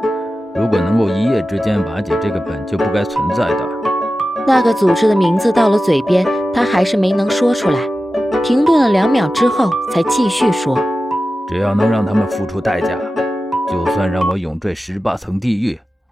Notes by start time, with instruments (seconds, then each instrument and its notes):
Already playing: celesta A5
0.03 ukulele C#4 E4 A4 C#5
0.55 ukulele C#4 E4 C#5
0.72 ukulele C#4 E4 A4 C#5
1.07 ukulele C#4 E4 A4 C#5
1.24 ukulele C#4 E4 C#5
1.58 ukulele C#4 E4 C#5
1.75 ukulele C#4 E4 A4 C#5
2.10 ukulele C#4 E4 A4 C#5
2.28 ukulele C#4 E4 C#5
2.45 ukulele C#4 E4 A4 C#5
2.79 ukulele D4 F#4 A4 C#5
3.16 celesta B5
3.29 ukulele D4 F#4 C#5
3.48 ukulele D4 F#4 A4 C#5
3.83 ukulele D4 F#4 A4 C#5, celesta C#6
4.01 ukulele D4 F#4 C#5
4.20 celesta D6
4.36 ukulele D4 F#4 C#5
4.53 ukulele D4 F#4 A4 C#5, celesta B5
4.68 ukulele D4 F#4 C#5
4.87 ukulele D4 F#4 A4 C#5, celesta A5
5.16 celesta B5
5.24 celesta A5
5.38 ukulele D4 F#4 C#5
5.55 ukulele D4 G4 B4 D5, celesta B5
6.07 ukulele D4 G4 D5
6.24 ukulele D4 G4 B4 D5
6.58 ukulele D4 G4 B4 D5
6.77 ukulele D4 G4 D5
7.11 ukulele D4 G4 D5
7.28 ukulele D4 G4 B4 D5
7.62 ukulele D4 G4 B4 D5
8.14 ukulele D4 G4 D5
8.32 ukulele D4 F#4 A4 B4
8.66 celesta B5
8.85 ukulele D4 F#4 B4
9.02 ukulele D4 F#4 A4 B4
9.37 ukulele D4 F#4 A4 B4, celesta C#6
9.53 ukulele D4 F#4 B4
9.72 celesta D6
9.88 ukulele D4 F#4 B4
10.04 ukulele D4 F#4 A4 B4, celesta B5
10.23 ukulele D4 F#4 B4
10.40 ukulele D4 F#4 A4 B4, celesta A5
10.75 ukulele C#4 F#4 A4 C#5, celesta A5
11.11 celesta B5
11.61 ukulele C#4 C#5
11.80 ukulele C#4 F#4 A4 C#5
12.14 ukulele C#4 F#4 A4 C#5
12.31 ukulele C#4 F#4 C#5
12.65 ukulele C#4 F#4 C#5
12.81 ukulele C#4 F#4 A4 C#5
13.00 ukulele C#4 F#4 C#5
13.16 ukulele C#4 F#4 A4 C#5
13.52 celesta B5
13.67 ukulele C#4 F#4 C#5
13.85 ukulele D4 F#4 A4 C#5, celesta A5
14.21 celesta C#6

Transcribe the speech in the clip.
如果能够一夜之间瓦解这个本就不该存在的那个组织的名字，到了嘴边，他还是没能说出来。停顿了两秒之后，才继续说：只要能让他们付出代价，就算让我永坠十八层地狱，